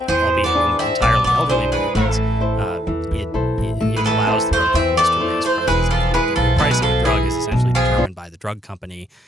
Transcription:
0.08 E2 E3 G#3 C5
0.44 B3 D5
0.55 D4 E4 G#4
0.79 C4 E5
1.01 B1 B2 B3 D5
1.24 B1 B3 D5
1.49 G#3 D4 E4 G#4 C5
1.72 G#3 B4
1.95 A1 E3 A3 A4
2.40 E4 A4 C5
2.87 E2 E3
3.11 E2
3.34 B1 E4 A4 C5
3.58 A1
3.80 A1 A3
3.96 G#3 B4
4.06 E3 A4
4.27 E4 A4 C5
4.51 E2 A3 C5
4.74 E2 E3 C4 E5
4.97 A3 D5
5.20 E4 A4 C5
5.45 A3 C5
5.67 E1 E3 G#3 B4
5.90 F3 A4
6.14 G#3 E4 G#4 B4
6.36 B1 F3 A4
6.58 B1 B2 E3 A4
6.71 G#3 B4
6.82 F3 A4
7.05 E3 E4 G#4 B4
7.52 B1 B2
7.75 F3 G#4
7.98 B3 D4 F4

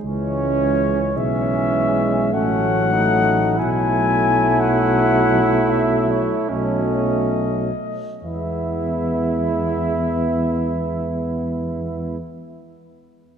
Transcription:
0.04 C#2 E3 G#3 C#4 C#5
1.14 B1 E3 G#3 C#4 E5
2.32 A1 F#3 A3 C#4 F#5
2.93 D#4
3.56 F#3 A3 E4 G#5
3.60 B1
4.60 F#5
5.70 E5
6.11 C#5
6.49 B1 F#3 A3 C#4 D#5
8.23 E2 G#3 B3 E4 E5

